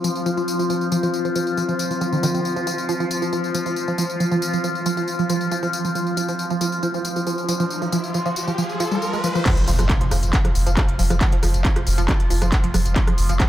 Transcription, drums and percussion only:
0.04 tambourine medium
0.15 tambourine soft
0.26 tambourine soft
0.37 tambourine soft
0.48 tambourine medium
0.59 tambourine soft
0.70 tambourine soft
0.81 tambourine soft
0.92 tambourine medium
1.03 tambourine soft
1.14 tambourine soft
1.25 tambourine soft
1.35 tambourine medium
1.47 tambourine soft
1.57 tambourine soft
1.69 tambourine soft
1.79 tambourine medium
1.91 tambourine soft
2.01 tambourine soft
2.13 tambourine soft
2.23 tambourine medium
2.34 tambourine soft
2.45 tambourine soft
2.56 tambourine soft
2.67 tambourine medium
2.78 tambourine soft
2.89 tambourine soft
3.00 tambourine soft
3.11 tambourine medium
3.22 tambourine soft
3.33 tambourine soft
3.44 tambourine soft
3.54 tambourine medium
3.66 tambourine soft
3.76 tambourine soft
3.88 tambourine soft
3.98 tambourine medium
4.10 tambourine soft
4.20 tambourine soft
4.31 tambourine soft
4.42 tambourine medium
4.53 tambourine soft
4.64 tambourine soft
4.75 tambourine soft
4.86 tambourine medium
4.97 tambourine soft
5.08 tambourine soft
5.19 tambourine soft
5.29 tambourine medium
5.41 tambourine soft
5.51 tambourine soft
5.63 tambourine soft
5.73 tambourine medium
5.85 tambourine soft
5.95 tambourine soft
6.07 tambourine soft
6.17 tambourine medium
6.28 tambourine soft
6.39 tambourine soft
6.50 tambourine soft
6.61 tambourine medium
6.72 tambourine soft
6.83 tambourine soft
6.94 tambourine soft
7.05 tambourine medium
7.16 tambourine soft
7.27 tambourine soft
7.38 tambourine soft
7.49 tambourine medium
7.60 tambourine soft
7.70 tambourine soft
7.82 tambourine soft
7.92 tambourine medium
8.04 tambourine soft
8.14 tambourine soft
8.26 tambourine soft
8.36 tambourine medium
8.48 tambourine soft
8.58 tambourine soft
8.69 tambourine soft
8.80 tambourine medium
8.91 tambourine soft
9.02 tambourine soft
9.13 tambourine soft
9.24 tambourine medium
9.35 tambourine soft
9.46 kick loud
9.46 cross-stick medium
9.46 clap loud
9.46 closed hi-hat medium
9.46 crash loud
9.46 tambourine soft
9.57 closed hi-hat medium
9.68 open hi-hat loud
9.68 tambourine medium
9.79 cross-stick medium
9.79 closed hi-hat medium
9.79 tambourine soft
9.89 kick loud
9.89 clap loud
9.89 closed hi-hat medium
9.89 tambourine soft
10.01 closed hi-hat medium
10.11 cross-stick medium
10.11 open hi-hat loud
10.11 tambourine medium
10.23 closed hi-hat medium
10.23 tambourine soft
10.33 kick loud
10.33 clap loud
10.33 closed hi-hat medium
10.33 tambourine soft
10.45 cross-stick medium
10.45 closed hi-hat medium
10.55 open hi-hat loud
10.55 tambourine medium
10.66 closed hi-hat medium
10.66 tambourine soft
10.77 kick loud
10.77 cross-stick medium
10.77 clap loud
10.77 closed hi-hat medium
10.88 closed hi-hat medium
10.99 open hi-hat loud
10.99 tambourine medium
11.10 cross-stick medium
11.10 closed hi-hat medium
11.10 tambourine soft
11.21 kick loud
11.21 clap loud
11.21 closed hi-hat medium
11.21 tambourine soft
11.32 closed hi-hat medium
11.43 cross-stick medium
11.43 open hi-hat loud
11.43 tambourine medium
11.54 closed hi-hat medium
11.54 tambourine soft
11.65 kick loud
11.65 clap loud
11.65 closed hi-hat medium
11.65 tambourine soft
11.76 cross-stick medium
11.76 closed hi-hat medium
11.87 open hi-hat loud
11.87 tambourine medium
11.98 closed hi-hat medium
11.98 tambourine soft
12.08 kick loud
12.08 cross-stick medium
12.08 clap loud
12.08 closed hi-hat medium
12.08 tambourine soft
12.20 closed hi-hat medium
12.30 open hi-hat loud
12.30 tambourine medium
12.42 cross-stick medium
12.42 closed hi-hat medium
12.42 tambourine soft
12.52 kick loud
12.52 clap loud
12.52 closed hi-hat medium
12.52 tambourine soft
12.64 closed hi-hat medium
12.74 cross-stick medium
12.74 open hi-hat loud
12.74 tambourine medium
12.85 closed hi-hat medium
12.85 tambourine soft
12.96 kick loud
12.96 clap loud
12.96 closed hi-hat medium
12.96 tambourine soft
13.07 cross-stick medium
13.07 closed hi-hat medium
13.18 open hi-hat loud
13.18 tambourine medium
13.29 closed hi-hat medium
13.29 tambourine soft
13.40 kick loud
13.40 cross-stick medium
13.40 clap loud
13.40 closed hi-hat medium
13.40 tambourine soft

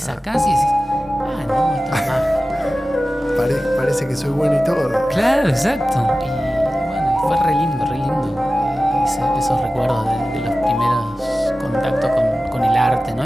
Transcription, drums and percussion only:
0.34 tabla tin medium
0.34 tabla ge medium
0.92 tabla tin medium
0.92 tabla ge medium
1.20 tabla na medium
1.49 tabla na medium
2.06 tabla tin medium
2.06 tabla ge medium
2.35 tabla na medium
2.50 tabla ke medium
2.64 tabla tin medium
2.64 tabla ge medium
3.22 tabla te medium
3.36 tabla te soft
3.50 tabla ke medium
3.65 tabla te medium
3.80 tabla tin medium
4.37 tabla tin medium
4.94 tabla na medium
5.52 tabla tin medium
5.52 tabla ge medium
5.80 tabla na medium
6.09 tabla na medium
6.09 tabla ge medium
6.38 tabla ge soft
6.66 tabla na medium
6.66 tabla ge medium
6.95 tabla ge soft
7.23 tabla tin medium
7.23 tabla ge medium
7.80 tabla tin medium
7.80 tabla ge medium
8.09 tabla na medium
8.23 tabla ke medium
8.37 tabla na medium
8.94 tabla tin medium
8.94 tabla ge medium
9.21 tabla na medium
9.36 tabla ke medium
9.50 tabla tin medium
9.50 tabla ge medium
9.78 tabla na medium
10.06 tabla te medium
10.20 tabla te medium
10.35 tabla ke medium
10.49 tabla te medium
10.63 tabla tin medium
11.19 tabla tin medium
11.75 tabla na medium
12.03 tabla na soft
12.31 tabla tin medium
12.31 tabla ge medium
12.59 tabla na soft
12.87 tabla na medium
12.87 tabla ge medium
13.14 tabla ge soft

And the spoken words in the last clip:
sacás y decís, ah, no, esto es magia. Pare- parece que soy bueno y todo. claro, exacto. Y bueno, y fue re lindo, re lindo eh, ese- esos recuerdos de, de los primeros contactos con, con el arte, ¿no?